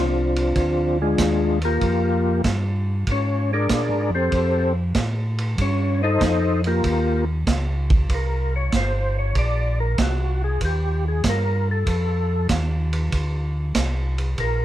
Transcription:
0.00 0.53 C2 medium
0.00 0.98 F3 soft
0.00 0.98 C4 soft
0.00 0.98 D4 soft
0.00 0.98 F4 medium
0.36 ride medium
0.56 1.16 D2 medium
0.56 kick soft
0.56 ride medium
1.02 1.59 G#3 medium
1.02 1.59 D4 medium
1.02 1.59 F4 medium
1.02 1.59 G#4 medium
1.18 1.79 D#2 medium
1.18 kick soft
1.18 snare medium
1.18 hi-hat pedal medium
1.18 ride medium
1.62 2.42 A#3 medium
1.62 2.42 F4 medium
1.62 2.42 G4 medium
1.62 2.42 A#4 medium
1.62 ride soft
1.81 2.42 F2 medium
1.81 kick soft
1.81 ride medium
2.44 3.05 G2 medium
2.44 kick soft
2.44 snare medium
2.44 hi-hat pedal soft
2.44 ride medium
3.07 3.68 G#2 medium
3.07 kick soft
3.07 ride medium
3.11 3.51 C#4 medium
3.11 3.51 C#5 medium
3.53 4.11 D4 medium
3.53 4.10 G#4 medium
3.53 4.11 A#4 medium
3.53 4.11 D5 loud
3.69 3.90 A#2 medium
3.69 kick soft
3.69 snare medium
3.69 hi-hat pedal medium
3.69 ride medium
3.89 4.11 G#2 medium
4.09 4.30 F2 medium
4.15 4.73 C4 medium
4.15 4.73 G4 medium
4.15 4.73 A4 medium
4.15 4.73 C5 medium
4.32 4.93 F2 medium
4.32 kick soft
4.32 ride medium
4.95 5.56 A2 medium
4.95 kick soft
4.95 snare medium
4.95 hi-hat pedal medium
4.95 ride medium
5.38 ride soft
5.57 6.19 G2 medium
5.57 6.02 C#5 medium
5.57 kick soft
5.57 ride medium
5.61 6.02 C#4 medium
6.03 6.61 D#4 medium
6.03 6.62 A4 medium
6.03 6.61 C5 medium
6.03 6.61 D#5 loud
6.20 6.82 F2 loud
6.20 kick soft
6.20 snare medium
6.20 hi-hat pedal medium
6.20 ride medium
6.64 7.24 A#3 medium
6.64 7.25 F4 medium
6.64 7.25 G4 medium
6.64 7.24 A#4 medium
6.64 ride soft
6.83 7.45 D#2 medium
6.83 kick soft
6.83 ride medium
7.47 8.08 C#2 medium
7.47 kick soft
7.47 snare medium
7.47 hi-hat pedal medium
7.47 ride medium
7.90 kick medium
7.90 ride medium
8.09 8.70 C2 medium
8.09 kick soft
8.09 ride medium
8.14 8.54 A#4 medium
8.56 8.73 C#5 loud
8.72 9.33 G1 medium
8.72 kick soft
8.72 snare medium
8.72 hi-hat pedal soft
8.72 ride medium
8.77 9.17 C5 medium
9.19 9.36 C#5 medium
9.35 9.96 A#1 medium
9.35 9.79 D5 loud
9.35 kick soft
9.35 ride medium
9.80 9.98 A#4 medium
9.98 10.59 C2 loud
9.98 kick soft
9.98 snare medium
9.98 hi-hat pedal medium
9.98 ride medium
10.02 10.42 F#4 medium
10.44 10.62 G#4 loud
10.61 11.22 D#2 medium
10.61 kick soft
10.61 ride medium
10.65 11.05 G4 medium
11.08 11.25 G#4 medium
11.24 11.85 G2 medium
11.24 kick soft
11.24 snare medium
11.24 hi-hat pedal medium
11.24 ride medium
11.29 11.69 A#4 loud
11.71 12.48 A4 medium
11.86 12.47 F2 medium
11.86 kick soft
11.86 ride medium
12.49 13.10 D#2 loud
12.49 kick soft
12.49 snare medium
12.49 hi-hat pedal medium
12.49 ride medium
12.93 ride soft
13.12 13.73 D2 medium
13.12 kick soft
13.12 ride medium
13.75 14.36 C2 medium
13.75 kick soft
13.75 snare medium
13.75 hi-hat pedal medium
13.75 ride medium
14.18 ride soft
14.38 14.65 A#1 medium
14.38 14.65 A#4 loud
14.38 kick soft
14.38 ride medium

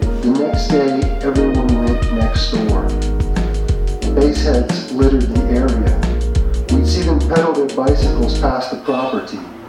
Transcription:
0.00 1.32 G#3 medium
0.00 1.32 A#3 medium
0.00 1.33 C#4 medium
0.00 kick loud
0.00 closed hi-hat medium
0.04 1.34 F4 medium
0.04 1.35 A#4 medium
0.23 closed hi-hat soft
0.35 1.32 F5 medium
0.35 closed hi-hat medium
0.54 kick medium
0.54 closed hi-hat medium
0.70 cross-stick medium
0.70 snare loud
0.70 closed hi-hat medium
0.88 closed hi-hat soft
1.02 kick loud
1.02 closed hi-hat medium
1.21 closed hi-hat soft
1.32 2.65 F#3 medium
1.32 2.65 A#3 medium
1.32 2.66 D#4 medium
1.32 1.66 D#5 medium
1.32 kick soft
1.32 closed hi-hat loud
1.36 2.67 F4 medium
1.36 2.68 A#4 medium
1.55 kick medium
1.55 closed hi-hat medium
1.69 2.65 D#5 medium
1.69 kick medium
1.69 closed hi-hat medium
1.87 kick medium
1.87 closed hi-hat medium
2.02 kick medium
2.02 closed hi-hat loud
2.21 kick medium
2.21 closed hi-hat medium
2.36 kick medium
2.36 closed hi-hat medium
2.54 snare medium
2.54 closed hi-hat medium
2.67 3.65 G#1 loud
2.67 3.99 G#3 medium
2.67 3.99 B3 medium
2.67 4.00 D#4 medium
2.67 kick loud
2.67 closed hi-hat medium
2.67 shaker medium
2.71 4.01 F#4 medium
2.71 4.02 A#4 medium
2.88 closed hi-hat soft
2.88 shaker soft
3.02 closed hi-hat medium
3.02 shaker medium
3.20 kick medium
3.20 closed hi-hat medium
3.20 shaker medium
3.36 cross-stick medium
3.36 snare loud
3.36 closed hi-hat medium
3.36 shaker medium
3.54 closed hi-hat medium
3.54 shaker medium
3.68 3.95 F#1 loud
3.68 kick loud
3.68 closed hi-hat medium
3.87 closed hi-hat soft
3.87 shaker medium
4.00 4.28 A1 loud
4.00 5.32 A2 medium
4.00 5.33 G3 medium
4.00 5.33 C4 medium
4.00 5.34 D#4 medium
4.00 closed hi-hat loud
4.00 shaker medium
4.05 5.34 F4 medium
4.05 5.35 A4 medium
4.21 closed hi-hat medium
4.21 shaker soft
4.35 4.61 B1 medium
4.35 closed hi-hat medium
4.54 closed hi-hat medium
4.54 shaker soft
4.69 cross-stick medium
4.69 snare loud
4.69 closed hi-hat loud
4.69 shaker medium
4.88 closed hi-hat medium
4.88 shaker soft
5.02 5.28 A1 loud
5.02 kick medium
5.02 closed hi-hat medium
5.02 shaker soft
5.21 closed hi-hat medium
5.21 shaker soft
5.31 6.64 G#3 medium
5.31 6.65 A#3 medium
5.31 6.65 C#4 medium
5.35 6.32 A#1 loud
5.35 6.66 F4 medium
5.35 6.67 A#4 medium
5.35 kick loud
5.35 closed hi-hat medium
5.35 shaker medium
5.55 closed hi-hat soft
5.55 shaker soft
5.68 closed hi-hat medium
5.68 shaker medium
5.87 kick medium
5.87 closed hi-hat soft
5.87 shaker soft
6.02 cross-stick medium
6.02 snare loud
6.02 closed hi-hat medium
6.02 shaker medium
6.21 closed hi-hat medium
6.21 shaker medium
6.35 6.61 A#1 loud
6.35 kick loud
6.35 closed hi-hat medium
6.54 closed hi-hat medium
6.54 shaker medium
6.67 6.95 D#2 loud
6.67 7.98 F#3 medium
6.67 7.99 A#3 medium
6.67 8.00 D#4 medium
6.67 closed hi-hat loud
6.67 shaker medium
6.71 8.01 F4 medium
6.71 8.01 A#4 medium
6.88 closed hi-hat medium
6.88 shaker soft
7.02 7.28 C#2 medium
7.02 closed hi-hat medium
7.21 closed hi-hat medium
7.21 shaker soft
7.36 cross-stick medium
7.36 snare loud
7.36 closed hi-hat medium
7.36 shaker medium
7.55 closed hi-hat medium
7.55 shaker soft
7.69 closed hi-hat medium
7.69 shaker soft
7.87 7.99 G1 medium
7.87 kick medium
7.87 closed hi-hat medium
7.87 shaker soft
8.00 8.51 G#1 loud
8.00 8.51 G#3 medium
8.00 8.51 B3 medium
8.00 8.51 D#4 medium
8.00 kick loud
8.00 closed hi-hat loud
8.00 shaker medium
8.04 8.51 F#4 medium
8.04 8.51 A#4 medium
8.22 closed hi-hat soft
8.22 shaker soft
8.35 closed hi-hat medium
8.35 shaker medium

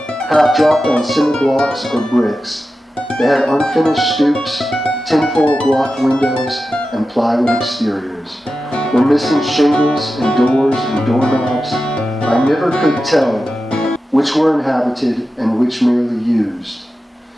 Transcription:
0.09 0.20 E5 medium
0.20 0.33 F#5 medium
0.34 0.45 G5 loud
0.45 0.58 F#5 medium
0.59 0.71 G5 loud
0.71 0.84 E5 medium
0.84 0.96 C#5 loud
0.96 1.09 D5 loud
1.09 1.21 C#5 loud
1.21 1.34 B4 medium
1.34 1.45 A#4 medium
1.45 1.58 A4 medium
1.59 1.71 A#4 loud
1.71 1.84 B4 medium
1.84 1.96 C#5 loud
1.96 2.38 D5 medium
2.97 3.10 F#5 loud
3.10 3.22 G5 loud
3.22 3.35 A5 loud
3.35 3.47 A#5 loud
3.47 3.60 A5 loud
3.60 3.72 G5 loud
3.72 3.85 F#5 medium
3.85 3.97 E5 loud
3.97 4.10 F#5 loud
4.10 4.21 D5 medium
4.21 4.35 B4 medium
4.35 4.46 C#5 medium
4.47 4.60 D5 medium
4.60 4.72 E5 loud
4.72 4.84 F#5 medium
4.85 5.09 F#5 loud
5.10 5.21 E5 loud
5.22 5.35 F#5 medium
5.35 5.47 G#5 loud
5.47 5.60 A5 loud
5.60 5.72 B5 loud
5.72 5.85 G5 medium
5.85 5.97 E5 loud
5.97 6.10 C#5 medium
6.11 6.22 E5 loud
6.22 6.35 F#5 medium
6.36 6.47 A5 loud
6.47 6.71 G5 medium
6.72 6.85 F5 medium
6.85 6.97 E5 loud
7.47 7.60 F5 loud
7.61 7.68 D5 loud
8.46 8.70 D3 medium
8.72 8.85 D3 medium
8.72 8.85 A3 medium
8.72 8.85 D4 loud
8.72 8.84 F#4 loud
8.85 8.98 D4 soft
8.85 8.96 F#4 medium
8.97 9.45 A2 medium
9.22 9.35 D3 medium
9.22 9.35 A3 medium
9.22 9.35 D4 medium
9.22 9.34 F#4 medium
9.35 9.48 D4 medium
9.35 9.47 F#4 medium
9.48 9.70 D3 loud
9.71 9.96 D3 medium
9.71 9.96 A3 medium
9.71 9.97 D4 medium
9.71 9.97 F#4 loud
9.97 10.45 A2 loud
10.21 10.35 D3 medium
10.21 10.35 A3 medium
10.21 10.35 D4 medium
10.21 10.34 F#4 medium
10.35 10.47 D4 medium
10.35 10.47 F#4 medium
10.47 10.70 D3 medium
10.72 10.96 D3 medium
10.72 10.96 A3 loud
10.72 10.96 D4 medium
10.72 10.97 F#4 loud
10.96 11.44 A2 medium
11.21 11.46 D3 medium
11.21 11.46 A3 medium
11.21 11.46 D4 medium
11.21 11.46 F#4 medium
11.47 11.70 D3 medium
11.71 11.95 D3 medium
11.71 11.96 A3 medium
11.71 11.96 D4 medium
11.71 11.97 F#4 loud
11.97 12.45 A2 medium
12.21 12.45 D3 medium
12.21 12.46 A3 medium
12.21 12.46 D4 medium
12.21 12.46 F#4 medium
12.47 12.70 D3 medium
12.71 12.95 D3 medium
12.71 12.96 A3 medium
12.71 12.96 D4 loud
12.71 12.96 F#4 loud
12.97 13.21 C#3 medium
13.21 13.46 B2 medium
13.46 13.94 A2 medium
13.71 13.84 E3 medium
13.71 13.84 A3 medium
13.71 13.85 C#4 loud
13.71 13.83 E4 medium
13.84 13.96 C#4 soft
13.84 13.96 E4 medium

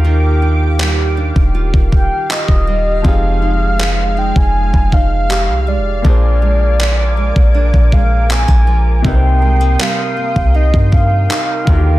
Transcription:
0.00 1.32 D#2 loud
0.00 2.62 D#3 medium
0.00 0.79 A#3 medium
0.00 2.63 A#3 medium
0.00 2.63 F4 medium
0.00 2.64 G4 medium
0.00 3.01 G4 medium
0.00 2.65 F5 medium
0.00 9.01 F5 medium
0.00 3.01 G5 medium
0.00 3.01 D6 loud
0.04 3.07 D#3 medium
0.04 1.54 F4 medium
0.42 1.16 D4 medium
0.80 2.67 G3 medium
0.80 clap loud
1.17 1.92 D4 medium
1.36 1.72 D#1 loud
1.36 kick loud
1.55 2.29 F4 medium
1.74 2.10 D#1 medium
1.74 kick medium
1.92 2.28 G5 loud
1.92 kick medium
2.29 3.42 F4 medium
2.29 3.08 D#5 loud
2.29 clap loud
2.48 3.02 D#1 medium
2.48 kick medium
2.67 3.04 G3 medium
3.02 4.32 F1 loud
3.02 5.99 F3 medium
3.02 6.54 F3 medium
3.02 6.02 G#3 medium
3.02 6.00 C4 medium
3.02 6.01 F4 medium
3.02 4.55 G4 medium
3.02 kick loud
3.06 6.02 D#4 medium
3.06 6.02 G#4 medium
3.06 4.20 F5 loud
3.42 4.16 D#4 medium
3.80 5.67 G#3 medium
3.80 clap loud
4.17 4.91 D#4 medium
4.17 4.39 G5 loud
4.36 4.72 F1 loud
4.36 4.95 G#5 loud
4.36 kick medium
4.74 5.50 F1 loud
4.74 kick medium
4.92 6.05 D#4 medium
4.92 5.70 F5 loud
4.92 kick medium
5.29 6.12 G4 medium
5.29 clap loud
5.48 5.78 C2 medium
5.67 6.42 G#3 medium
5.67 7.95 D5 loud
5.77 6.03 F1 medium
6.02 7.32 A#1 loud
6.02 9.00 A#2 medium
6.02 9.04 A#2 medium
6.02 9.00 A#3 medium
6.02 7.53 D4 medium
6.02 9.01 D4 medium
6.02 11.63 A#4 medium
6.02 9.02 G#5 medium
6.02 9.02 D6 medium
6.02 kick loud
6.07 9.02 G#4 medium
6.07 9.02 C5 medium
6.42 7.16 G#3 medium
6.79 8.66 F3 medium
6.79 clap loud
7.17 7.91 G#3 medium
7.36 7.72 A#1 medium
7.36 kick loud
7.55 8.29 D4 medium
7.74 8.46 A#1 loud
7.74 kick medium
7.92 9.12 G#3 medium
7.92 8.30 F5 medium
7.92 kick medium
8.29 8.48 C4 medium
8.29 9.01 G#5 loud
8.29 clap loud
8.48 9.02 A#1 medium
8.48 9.04 D4 medium
8.48 kick medium
8.67 9.12 F3 medium
9.02 9.77 C2 loud
9.02 11.62 C3 medium
9.02 11.67 C3 medium
9.02 11.63 A#3 medium
9.02 11.63 C4 medium
9.02 10.54 D#4 medium
9.02 11.65 G5 medium
9.02 9.83 G5 loud
9.02 11.65 C6 medium
9.02 11.65 D#6 medium
9.02 kick loud
9.07 11.64 D#4 medium
9.07 9.13 B4 medium
9.15 11.68 C5 medium
9.42 9.61 G#3 medium
9.61 10.16 A#3 medium
9.79 11.98 G3 medium
9.79 10.57 F5 loud
9.79 clap loud
10.17 10.91 A#3 medium
10.36 10.72 C2 loud
10.36 kick loud
10.54 11.29 D#4 medium
10.54 10.93 D#5 loud
10.74 11.28 G2 loud
10.74 kick medium
10.92 11.98 A#3 medium
10.92 11.98 F5 loud
10.92 kick medium
11.30 11.98 D#4 medium
11.30 clap loud
11.65 11.98 D#2 loud
11.65 11.98 D3 medium
11.65 11.98 D#3 medium
11.65 11.98 A#3 medium
11.65 11.98 G4 medium
11.65 11.98 F5 medium
11.65 11.98 A#5 medium
11.65 11.98 D6 medium
11.65 kick loud
11.69 11.98 F4 medium
11.69 11.75 F#4 medium
11.77 11.98 G4 medium

